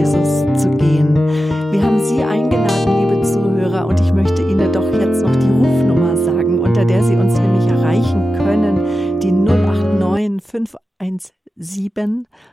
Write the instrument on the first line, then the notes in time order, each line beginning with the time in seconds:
steel-string acoustic guitar
Already playing: G2 D3 G3 A#3 D4 G4
0.14 D4
0.47 C3
0.81 D3
1.16 D#3
1.51 A#4
1.82 A#3 G4
2.18 D#4
2.51 A#2 F4
2.69 G4
2.87 G4
3.22 A#3
3.90 F2
4.25 A4
4.59 F3 D#4
4.93 A3
5.27 C3 A4
5.64 D#4
5.97 F3
6.65 A#2
7.00 F4
7.35 F3 D4
7.69 C4
8.04 F2 F4
8.40 D4
8.76 F3
9.48 F#2 F#3 G#3 C#4 G#4
9.84 C#4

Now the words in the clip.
Jesus zu gehen. Wir haben Sie eingeladen, liebe Zuhörer, und ich möchte Ihnen doch jetzt noch die Rufnummer sagen, unter der Sie uns nämlich erreichen können, die 089 517